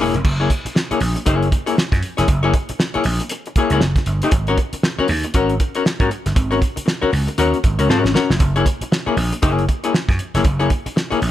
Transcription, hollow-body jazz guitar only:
0.00 A#3 E4 G#4 C#5
0.15 muted hollow-body jazz guitar stroke
0.26 muted hollow-body jazz guitar stroke
0.40 A#3 E4 G#4 C#5
0.51 muted hollow-body jazz guitar stroke
0.66 muted hollow-body jazz guitar stroke
0.75 muted hollow-body jazz guitar stroke
0.91 A#3 E4 G#4 C#5
1.00 muted hollow-body jazz guitar stroke
1.16 muted hollow-body jazz guitar stroke
1.26 A#3 E4 G#4 C#5
1.52 muted hollow-body jazz guitar stroke
1.66 A#3 E4 G#4 C#5
1.77 muted hollow-body jazz guitar stroke
1.92 muted hollow-body jazz guitar stroke
2.17 A#3 E4 G#4 C#5
2.28 muted hollow-body jazz guitar stroke
2.43 A#3 E4 G#4 C#5
2.54 muted hollow-body jazz guitar stroke
2.70 muted hollow-body jazz guitar stroke
2.79 muted hollow-body jazz guitar stroke
2.94 A#3 E4 G#4 C#5
3.05 muted hollow-body jazz guitar stroke
3.21 muted hollow-body jazz guitar stroke
3.31 muted hollow-body jazz guitar stroke
3.47 muted hollow-body jazz guitar stroke
3.57 A#3 E4 G#4 C#5
3.72 A#3 E4 G#4 C#5
3.82 muted hollow-body jazz guitar stroke
3.98 muted hollow-body jazz guitar stroke
4.23 A#3 E4 G#4 C#5
4.32 muted hollow-body jazz guitar stroke
4.48 C#4 F#4 A#4 C#5
4.58 muted hollow-body jazz guitar stroke
4.74 muted hollow-body jazz guitar stroke
4.84 muted hollow-body jazz guitar stroke
4.99 C#4 F#4 A#4 C#5
5.08 muted hollow-body jazz guitar stroke
5.25 muted hollow-body jazz guitar stroke
5.35 C#4 F#4 A#4 C#5
5.60 muted hollow-body jazz guitar stroke
5.75 C#4 F#4 A#4 C#5
5.85 muted hollow-body jazz guitar stroke
6.00 C#4 F#4 A#4 C#5
6.10 muted hollow-body jazz guitar stroke
6.26 muted hollow-body jazz guitar stroke
6.35 muted hollow-body jazz guitar stroke
6.51 C#4 F#4 A#4 C#5
6.61 muted hollow-body jazz guitar stroke
6.76 muted hollow-body jazz guitar stroke
6.86 muted hollow-body jazz guitar stroke
7.02 C#4 F#4 A#4 C#5
7.12 muted hollow-body jazz guitar stroke
7.28 muted hollow-body jazz guitar stroke
7.38 C#4 F#4 A#4 C#5
7.64 muted hollow-body jazz guitar stroke
7.79 C#4 F#4 A#4 C#5
7.89 C#4 F#4 A#4 C#5
8.04 muted hollow-body jazz guitar stroke
8.14 C#4 F#4 A#4 C#5
8.31 muted hollow-body jazz guitar stroke
8.41 muted hollow-body jazz guitar stroke
8.56 A#3 E4 G#4 C#5
8.66 muted hollow-body jazz guitar stroke
8.82 muted hollow-body jazz guitar stroke
8.92 muted hollow-body jazz guitar stroke
9.06 A#3 E4 G#4 C#5
9.17 muted hollow-body jazz guitar stroke
9.33 muted hollow-body jazz guitar stroke
9.42 A#3 E4 G#4 C#5
9.69 muted hollow-body jazz guitar stroke
9.84 A#3 E4 G#4 C#5
9.94 muted hollow-body jazz guitar stroke
10.09 muted hollow-body jazz guitar stroke
10.35 A#3 E4 G#4 C#5
10.45 muted hollow-body jazz guitar stroke
10.59 A#3 E4 G#4 C#5
10.70 muted hollow-body jazz guitar stroke
10.86 muted hollow-body jazz guitar stroke
10.96 muted hollow-body jazz guitar stroke
11.11 A#3 E4 G#4 C#5
11.21 muted hollow-body jazz guitar stroke

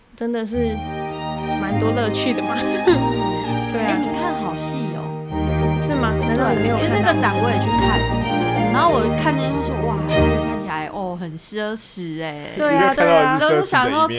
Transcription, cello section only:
0.54 D#2
1.14 D#2
1.73 G#2
2.30 G#2
2.88 A#2
3.48 A#2
4.08 D#3
5.32 D#3
5.92 D#3
6.51 G#2
7.08 G#2
7.66 A#2
8.26 A#2
8.88 D#3
9.50 D#3
10.12 D#3

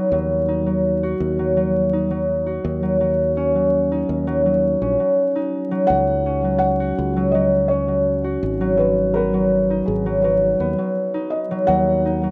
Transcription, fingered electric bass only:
0.12 D#2
1.20 D#2
2.65 D#2
4.09 D#2
4.82 A#1
5.90 C#2
6.98 C#2
8.43 G#1
9.88 G#1
10.60 D#2
11.68 D#2

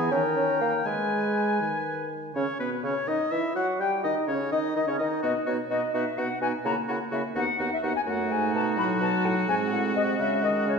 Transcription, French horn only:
Already playing: E3
0.12 D#3
0.86 G#3
1.61 D#3
2.36 C#4
2.60 B3
2.84 C#4
3.08 D#4
3.32 E4
3.56 F#4
3.80 G4
4.05 D#4
4.29 C#4
4.52 D#4
4.76 D#4
4.88 C#4
5.00 D#4
5.24 B3
5.47 B3
5.71 B3
5.95 B3
6.19 B3
6.42 B3
6.66 A#3
6.89 A#3
7.13 A#3
7.36 B3
7.60 B3
7.83 B3
8.07 A3
8.77 F#3
9.48 G#3
10.19 G#3

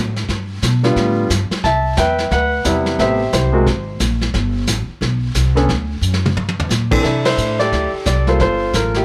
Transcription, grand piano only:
0.83 D3 G3 B3 F4
1.64 E5 A5
1.98 B4 E5 G5
2.32 B4 F#5
2.65 C3 G3 B3 E4
2.99 C3 A3 B3 G4 C5 E5
3.33 E4 G4 C5
3.53 C3 G#3 A#3 F#4
5.55 D3 B3 C#4 A4
6.91 E3 C4 D4 A4
7.03 D4 E4 A4
7.26 E4 A4 C5
7.59 G4 A4 D5
8.07 D5
8.27 G3 A#3 F4 A4 C5
8.41 F4 A4 C5
8.75 A#4
8.97 A#3 E4 G4

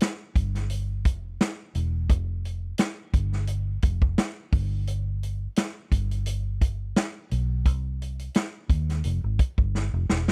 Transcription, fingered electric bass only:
0.36 G1
1.06 F1
1.75 E1
2.10 F1
3.14 G1
3.83 F1
4.53 G1
5.92 G1
7.32 B1
7.66 C2
8.70 D#2
9.05 F1
9.24 G#1
9.58 G1
9.93 F1
10.10 E1

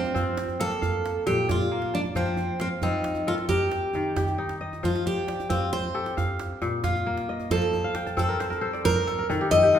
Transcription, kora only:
Already playing: F3 D#4 F4 G4 A4 A#4 F5
0.14 C4 F4
0.60 A#3 A4
0.82 F5
1.26 A#2
1.49 D5
1.72 A#3
1.94 A5
2.16 F3
2.60 F5
2.83 C4 F4
3.27 A4 A#4
3.49 A#4
3.95 D#3
4.16 G4
4.38 D#4
4.61 D#5
4.83 F3
5.28 D5
5.49 C4
5.94 G4 A4
6.17 F5
6.62 A#2
6.84 F5
7.06 A#3
7.29 D#5
7.51 F3
7.84 F5
7.95 G5
8.06 A5
8.17 C4 A4
8.29 A#4
8.39 C5
8.50 A#4
8.61 A4 C5
8.73 D5
8.84 C5
8.96 A#4
9.07 A4
9.19 A#4
9.30 D#3 A4
9.41 G4
9.53 A4
9.63 G4
9.74 D#4 F4

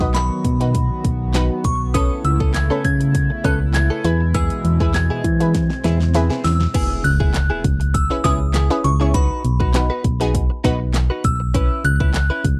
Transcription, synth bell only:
Already playing: D#6
0.14 B5
1.65 C#6
1.94 D#6
2.25 E6
2.55 G#6
2.85 G#6
3.45 F#6
3.75 G#6
4.35 E6
4.95 G#6
6.44 E6
7.04 F#6
7.94 E6
8.24 D#6
8.84 C#6
9.14 B5
11.25 E6
11.85 F#6

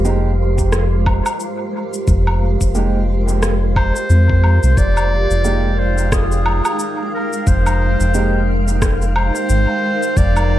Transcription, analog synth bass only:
Already playing: F1
2.08 F1
2.61 F1
4.10 F2
4.63 C2
4.77 F1
5.30 F1
7.47 F1
8.00 F1
9.50 G#1
10.17 F1

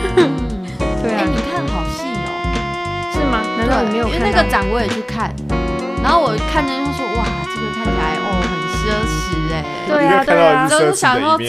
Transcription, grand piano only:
Already playing: F#3 A#3 C#4 F4
0.80 F3 G#3 B3 D#4
3.14 F#3 B3 D#4 A#4
5.49 F#3 A#3 C#4 F4
7.85 F3 A#3 C#4 F5
7.91 F#3
9.91 F#3 A#3 C#4 F#4

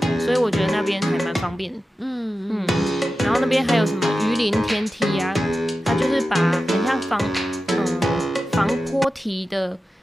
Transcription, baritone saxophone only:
0.02 E2
0.53 D#2
1.02 E2
2.69 C#2
3.20 E2
3.69 C#2
4.02 G#2
4.53 G#2
5.02 F#2
5.35 E2
5.86 D#2
6.36 E2
6.69 F#2
7.20 F#2
7.69 E2
8.02 C#2
8.53 E2

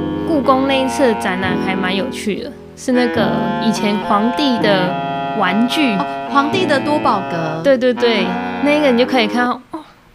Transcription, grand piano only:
Already playing: F2 D#3 G#3 F4 B4
1.43 E2 E3
1.49 G#3 D4
1.54 F#4
3.15 D#2 D#3 G#3 A#3 C#4
3.20 F4
4.57 D#3 F3 C4 D#4
6.51 B2 F#3 C#4 D#4 A4

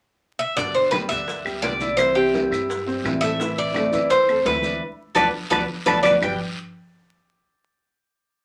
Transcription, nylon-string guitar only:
0.56 B2 D3 G3 B3 G4
0.91 B2 D3 G3 B3 G4
1.09 G3 B3 G4
1.27 muted nylon-string guitar stroke
1.45 G3 B3 G4
1.62 B2 D3 G3 B3 G4
1.97 C3 E3 G3 C4 E4
2.33 C3 E3 G3 C4 E4
2.51 G3 C4 E4
2.69 muted nylon-string guitar stroke
2.86 G3 C4 E4
3.04 C3 E3 G3 C4 E4
3.39 E3 A3 C4 E4
3.75 E3 A3 C4 E4
3.92 A3 C4 E4
4.10 muted nylon-string guitar stroke
4.28 A3 C4 E4
4.45 E3 A3 C4 E4
5.16 A3 B3 D4
5.51 A3 B3 D4
5.86 A3 B3 D4
6.04 A3 B3 D4
6.21 G2 B2 D3 G3 B3 G4

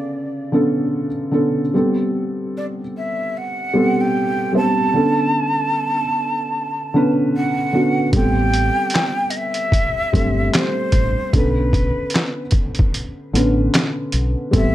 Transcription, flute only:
Already playing: D5
2.56 D5
2.96 E5
3.37 F#5
4.00 G5
4.56 A5
7.36 F#5
8.15 G5
9.30 D#5
9.36 E5
10.55 C5
11.35 B4
14.55 E5

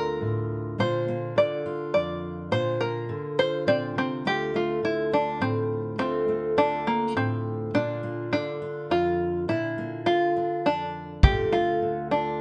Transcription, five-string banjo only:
Already playing: A#4
0.80 C5
1.38 D5
1.94 D5
2.52 C5
2.81 A#4
3.39 C5
3.68 C4 D5
3.98 C4
4.27 G4
4.56 F4
4.85 E4
5.13 D4
5.42 C4
5.99 C4
6.58 D4
6.87 A#3
7.17 C4
7.75 D4
8.33 D4
8.91 F4
9.49 E4
10.06 F4
10.66 D4
11.24 G4
11.53 F4
12.11 D4

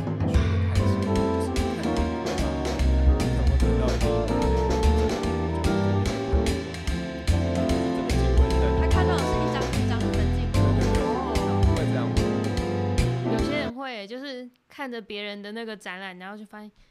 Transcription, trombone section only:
0.78 G3 B3 E4 C5
1.05 G3 C4 E4 A4
1.45 E3 B3 C4 G4
1.75 E4
1.83 A#3 C#4 D#4 F4
2.25 D#3 A#3 C#4 F#4
2.39 F#3 A#3 C#4 D#4
2.66 F#3 A#3 C#4 D#4
2.80 F#3 A#3 C4 D#4
4.02 A#3 F4 A4 D5
4.27 F3 D4 A4 A#4
4.68 F3 A#3 D4 A4
5.08 E3 A#3 D4 G4
5.48 G3 D4 E4 A#4
5.63 E3 A#3 D4 G4
5.90 E3 A#3 D4 G4
6.04 E3 A#3 C#4 G4
7.30 F3 A3 C4 D4
7.56 A3 C4 E4 F4
8.11 E3 A3 C4 G4
8.37 F#3 C4 E4 A4
8.92 F#3 C4 E4 A4
9.19 A3 D#4 F#4 B4
10.55 A3 D4 F4 C5
10.73 G#4
10.81 F3 B3 D4 A4
11.14 F#4
11.22 E3 B3 D4 G4
11.63 G3 B3 D4 E4
11.76 D3 F3 G#3 C4
12.45 D3 F3 B3 G#4

